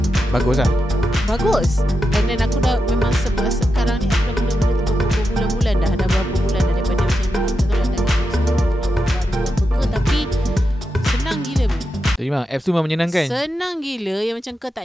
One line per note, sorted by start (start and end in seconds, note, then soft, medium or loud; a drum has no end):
0.00 12.16 D3 medium
0.00 12.16 G3 medium
0.00 12.16 A#3 medium
0.00 12.16 F4 medium
0.00 low conga loud
0.04 0.36 G1 medium
0.04 closed hi-hat soft
0.04 djembe tone medium
0.04 shaker soft
0.15 0.62 F4 medium
0.15 0.62 A4 medium
0.15 0.62 A#4 medium
0.15 0.62 D5 medium
0.15 kick loud
0.15 clap loud
0.15 closed hi-hat medium
0.15 shaker medium
0.29 muted conga soft
0.29 djembe tone medium
0.29 shaker soft
0.40 0.74 G1 medium
0.40 cross-stick medium
0.40 high conga loud
0.40 shaker medium
0.54 closed hi-hat soft
0.54 muted conga medium
0.54 high conga medium
0.54 shaker soft
0.65 1.00 F4 loud
0.65 8.57 G4 medium
0.65 1.00 A4 medium
0.65 1.00 A#4 medium
0.65 1.00 D5 loud
0.65 kick loud
0.65 closed hi-hat medium
0.65 shaker medium
0.79 muted conga medium
0.90 1.24 G1 loud
0.90 djembe slap medium
0.90 shaker medium
1.03 1.13 F4 medium
1.03 1.13 A4 medium
1.03 1.13 A#4 medium
1.03 1.13 D5 loud
1.03 cross-stick loud
1.03 mid tom medium
1.03 muted conga soft
1.03 djembe bass medium
1.03 shaker soft
1.14 kick loud
1.14 clap loud
1.14 closed hi-hat medium
1.14 shaker medium
1.28 1.60 D1 loud
1.28 closed hi-hat soft
1.28 djembe tone loud
1.28 shaker soft
1.39 1.51 F4 medium
1.39 1.51 A4 medium
1.39 1.51 A#4 medium
1.39 1.51 G5 medium
1.39 mid tom medium
1.39 muted conga medium
1.39 low conga medium
1.39 shaker medium
1.53 closed hi-hat soft
1.53 high conga medium
1.53 shaker soft
1.64 1.98 G1 medium
1.64 kick loud
1.64 closed hi-hat medium
1.64 muted conga soft
1.64 shaker medium
1.78 1.87 F4 medium
1.78 1.87 A4 medium
1.78 1.87 A#4 medium
1.78 1.87 D5 medium
1.78 high conga medium
1.89 djembe slap medium
1.89 muted conga medium
1.89 djembe tone medium
1.89 low conga medium
1.89 shaker medium
2.02 2.35 G1 loud
2.02 cross-stick loud
2.02 mid tom medium
2.02 djembe tone medium
2.02 shaker soft
2.14 2.61 F4 medium
2.14 2.61 A4 medium
2.14 2.61 A#4 medium
2.14 2.61 D5 medium
2.14 kick loud
2.14 clap loud
2.14 closed hi-hat medium
2.14 shaker medium
2.28 muted conga soft
2.28 high conga loud
2.39 2.72 G1 loud
2.39 djembe bass medium
2.39 shaker medium
2.52 closed hi-hat soft
2.52 muted conga medium
2.52 high conga medium
2.52 low conga medium
2.52 shaker soft
2.63 2.98 F4 loud
2.63 2.98 A4 medium
2.63 2.98 A#4 medium
2.63 2.98 D5 loud
2.63 kick loud
2.63 cross-stick medium
2.63 closed hi-hat medium
2.63 shaker medium
2.78 muted conga medium
2.88 3.22 G1 loud
2.88 djembe slap medium
2.88 shaker medium
3.02 3.11 F4 medium
3.02 3.11 A4 medium
3.02 3.11 A#4 medium
3.02 3.11 D5 loud
3.02 cross-stick loud
3.02 mid tom medium
3.02 muted conga soft
3.02 djembe tone medium
3.02 djembe bass medium
3.02 shaker soft
3.13 kick loud
3.13 clap loud
3.13 closed hi-hat medium
3.13 shaker medium
3.26 3.59 D1 loud
3.26 closed hi-hat soft
3.26 djembe tone loud
3.26 shaker soft
3.37 3.49 F4 medium
3.37 3.49 A4 medium
3.37 3.49 A#4 medium
3.37 3.49 G5 loud
3.37 cross-stick medium
3.37 muted conga medium
3.37 low conga medium
3.37 shaker loud
3.50 closed hi-hat soft
3.50 high conga medium
3.50 shaker soft
3.62 3.96 G1 medium
3.62 kick loud
3.62 closed hi-hat medium
3.62 muted conga soft
3.62 djembe slap medium
3.62 shaker medium
3.76 3.85 F4 medium
3.76 3.85 A4 medium
3.76 3.85 A#4 medium
3.76 3.85 D5 medium
3.76 clap soft
3.76 djembe slap loud
3.76 high conga medium
3.87 muted conga medium
3.87 high conga loud
3.87 shaker loud
4.01 4.33 G1 loud
4.01 djembe tone medium
4.01 low conga loud
4.01 shaker soft
4.12 4.59 F4 medium
4.12 4.59 A4 medium
4.12 4.59 A#4 medium
4.12 4.59 D5 medium
4.12 kick loud
4.12 clap loud
4.12 closed hi-hat medium
4.12 shaker medium
4.25 muted conga soft
4.25 djembe tone medium
4.37 4.71 G1 loud
4.37 cross-stick loud
4.37 high conga loud
4.37 shaker loud
4.50 closed hi-hat soft
4.50 muted conga medium
4.50 high conga medium
4.50 shaker soft
4.62 4.97 F4 loud
4.62 4.97 A4 medium
4.62 4.97 A#4 medium
4.62 4.97 D5 loud
4.62 kick loud
4.62 closed hi-hat medium
4.62 shaker medium
4.75 muted conga medium
4.86 5.20 G1 loud
4.86 djembe slap medium
4.86 shaker loud
5.00 5.09 F4 medium
5.00 5.09 A4 medium
5.00 5.09 A#4 medium
5.00 5.09 D5 loud
5.00 cross-stick loud
5.00 mid tom medium
5.00 muted conga soft
5.00 djembe bass medium
5.00 shaker soft
5.11 kick loud
5.11 clap loud
5.11 closed hi-hat medium
5.11 shaker medium
5.24 5.57 D1 medium
5.24 closed hi-hat soft
5.24 djembe tone medium
5.24 shaker soft
5.36 5.47 F4 medium
5.36 5.47 A4 medium
5.36 5.47 A#4 medium
5.36 5.47 G5 loud
5.36 mid tom medium
5.36 muted conga soft
5.36 low conga medium
5.36 shaker loud
5.50 closed hi-hat soft
5.50 high conga medium
5.50 shaker soft
5.61 5.95 G1 medium
5.61 kick loud
5.61 closed hi-hat medium
5.61 muted conga soft
5.61 shaker medium
5.74 5.84 F4 medium
5.74 5.84 A4 medium
5.74 5.84 A#4 medium
5.74 5.84 D5 medium
5.74 high conga medium
5.86 muted conga medium
5.86 djembe slap medium
5.86 djembe tone loud
5.86 low conga medium
5.86 shaker loud
5.99 6.32 G1 loud
5.99 cross-stick medium
5.99 mid tom medium
5.99 djembe tone medium
5.99 shaker soft
6.10 6.57 F4 medium
6.10 6.57 A4 medium
6.10 6.57 A#4 medium
6.10 6.57 D5 medium
6.10 kick loud
6.10 clap loud
6.10 closed hi-hat medium
6.10 shaker medium
6.24 muted conga soft
6.24 high conga medium
6.35 6.69 G1 loud
6.35 djembe bass medium
6.35 shaker loud
6.49 closed hi-hat soft
6.49 muted conga medium
6.49 high conga medium
6.49 low conga medium
6.49 shaker soft
6.60 6.95 F4 loud
6.60 6.95 A4 medium
6.60 6.95 A#4 medium
6.60 6.95 D5 loud
6.60 kick loud
6.60 cross-stick medium
6.60 closed hi-hat medium
6.60 shaker medium
6.74 muted conga medium
6.84 7.19 G1 loud
6.84 djembe slap medium
6.84 shaker medium
6.98 7.08 F4 medium
6.98 7.08 A4 medium
6.98 7.08 A#4 medium
6.98 7.08 D5 loud
6.98 cross-stick medium
6.98 closed hi-hat soft
6.98 mid tom loud
6.98 muted conga soft
6.98 djembe tone medium
6.98 djembe bass medium
6.98 shaker soft
7.10 kick loud
7.10 clap loud
7.10 closed hi-hat medium
7.10 shaker medium
7.23 7.56 D1 loud
7.23 closed hi-hat soft
7.23 djembe tone medium
7.23 shaker soft
7.34 7.46 F4 medium
7.34 7.46 A4 medium
7.34 7.46 A#4 medium
7.34 7.46 G5 medium
7.34 cross-stick medium
7.34 muted conga medium
7.34 low conga medium
7.34 shaker loud
7.48 closed hi-hat soft
7.48 high conga medium
7.48 shaker soft
7.59 7.93 G1 medium
7.59 kick loud
7.59 closed hi-hat medium
7.59 djembe slap medium
7.59 muted conga soft
7.59 shaker medium
7.72 7.82 F4 medium
7.72 7.82 A4 medium
7.72 7.82 A#4 medium
7.72 7.82 D5 medium
7.72 clap soft
7.72 djembe slap loud
7.72 high conga medium
7.84 muted conga medium
7.84 high conga loud
7.84 shaker medium
7.97 8.30 G1 loud
7.97 8.07 F4 medium
7.97 8.07 A4 medium
7.97 8.07 A#4 medium
7.97 8.07 D5 medium
7.97 closed hi-hat soft
7.97 djembe tone medium
7.97 low conga loud
7.97 shaker soft
8.09 8.44 F4 loud
8.09 8.44 A4 medium
8.09 8.44 A#4 medium
8.09 8.44 D5 loud
8.09 kick loud
8.09 clap loud
8.09 closed hi-hat medium
8.09 shaker medium
8.22 muted conga soft
8.22 djembe tone medium
8.34 8.67 D2 medium
8.34 cross-stick medium
8.34 high conga loud
8.34 shaker medium
8.47 8.57 F4 medium
8.47 8.57 A4 medium
8.47 8.56 A#4 medium
8.47 8.56 D5 medium
8.47 closed hi-hat soft
8.47 muted conga soft
8.47 high conga medium
8.47 shaker soft
8.58 8.93 F4 loud
8.58 8.93 A4 medium
8.58 8.93 A#4 medium
8.58 8.93 D5 loud
8.58 12.16 A5 medium
8.58 kick loud
8.58 closed hi-hat medium
8.58 shaker medium
8.72 muted conga medium
8.83 9.17 G1 loud
8.83 djembe slap medium
8.83 shaker medium
8.96 9.06 F4 medium
8.96 9.06 A4 medium
8.96 9.06 A#4 medium
8.96 9.06 D5 loud
8.96 cross-stick medium
8.96 mid tom loud
8.96 muted conga soft
8.96 djembe bass medium
8.96 shaker soft
9.08 kick loud
9.08 clap loud
9.08 closed hi-hat medium
9.08 shaker medium
9.21 9.54 D1 loud
9.21 closed hi-hat soft
9.21 djembe tone loud
9.21 shaker soft
9.32 9.44 F4 medium
9.32 9.44 A4 medium
9.32 9.44 A#4 medium
9.32 9.44 G5 loud
9.32 mid tom medium
9.32 muted conga medium
9.32 low conga medium
9.32 shaker loud
9.46 closed hi-hat soft
9.46 high conga medium
9.46 shaker soft
9.57 9.91 G1 medium
9.57 kick loud
9.57 closed hi-hat medium
9.57 muted conga soft
9.57 shaker medium
9.71 9.80 F4 medium
9.71 9.80 A4 medium
9.71 9.80 A#4 medium
9.71 9.80 D5 medium
9.71 high conga medium
9.82 muted conga medium
9.82 djembe slap medium
9.82 djembe tone loud
9.82 low conga medium
9.82 shaker medium
9.96 10.28 G1 loud
9.96 cross-stick medium
9.96 mid tom loud
9.96 djembe tone medium
9.96 shaker soft
10.07 10.54 F4 medium
10.07 10.54 A4 medium
10.07 10.54 A#4 medium
10.07 10.54 D5 medium
10.07 kick loud
10.07 clap loud
10.07 closed hi-hat medium
10.07 shaker medium
10.20 muted conga soft
10.20 high conga medium
10.32 10.52 G1 loud
10.32 djembe bass medium
10.32 shaker medium
10.45 closed hi-hat soft
10.45 muted conga medium
10.45 high conga medium
10.45 low conga medium
10.45 shaker soft
10.57 kick loud
10.57 cross-stick medium
10.57 closed hi-hat medium
10.57 shaker soft
10.70 muted conga soft
10.81 djembe slap medium
10.81 shaker medium
10.95 cross-stick medium
10.95 mid tom loud
10.95 muted conga soft
10.95 djembe tone medium
10.95 djembe bass medium
10.95 shaker soft
11.06 kick loud
11.06 clap loud
11.06 closed hi-hat medium
11.06 shaker medium
11.19 closed hi-hat soft
11.19 djembe tone medium
11.19 shaker soft
11.31 cross-stick medium
11.31 muted conga soft
11.31 low conga medium
11.31 shaker medium
11.44 closed hi-hat soft
11.44 high conga medium
11.44 shaker soft
11.56 kick loud
11.56 closed hi-hat medium
11.56 muted conga soft
11.56 djembe slap medium
11.56 shaker medium
11.69 clap soft
11.69 djembe slap loud
11.69 high conga medium
11.81 muted conga medium
11.81 high conga loud
11.81 shaker medium
11.94 djembe tone medium
11.94 low conga loud
11.94 shaker soft
12.05 kick loud
12.05 clap loud
12.05 closed hi-hat medium
12.05 shaker medium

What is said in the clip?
Bagus lah. Bagus And then aku dah Memang se- sekarang ni Aku dah guna benda tu ber- Berbulan-bulan dah Dah berapa bulan dah Daripada macam Aku tak tahu lah Time aku start guna tu Dah baru-baru ke apa ke Hmm. Tapi Senang gila babe Jadi memang apps tu memang menyenangkan Senang gila Yang macam kau tak